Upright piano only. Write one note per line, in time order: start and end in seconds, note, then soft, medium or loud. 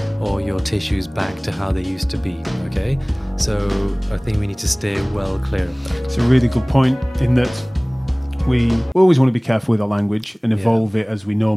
0.00 0.60 C#2 medium
0.00 0.61 E2 medium
0.00 0.60 B2 medium
0.00 0.58 C#3 medium
0.58 1.84 D#3 medium
0.90 2.15 A#3 medium
1.22 1.82 C#4 medium
1.83 3.09 C#4 medium
2.17 3.10 A#3 medium
2.47 3.09 D#3 medium
3.10 4.35 E3 medium
3.39 4.65 G#3 medium
3.71 4.33 A#3 medium
4.35 5.59 A#3 medium
4.66 5.60 G#3 medium
4.97 5.59 E3 medium
5.58 6.83 C#2 medium
5.90 7.15 E2 medium
6.21 6.81 B2 medium
6.83 8.08 B2 medium
7.16 8.38 E2 medium
8.10 8.92 C#2 medium
8.39 8.92 E2 medium
8.71 8.92 B2 medium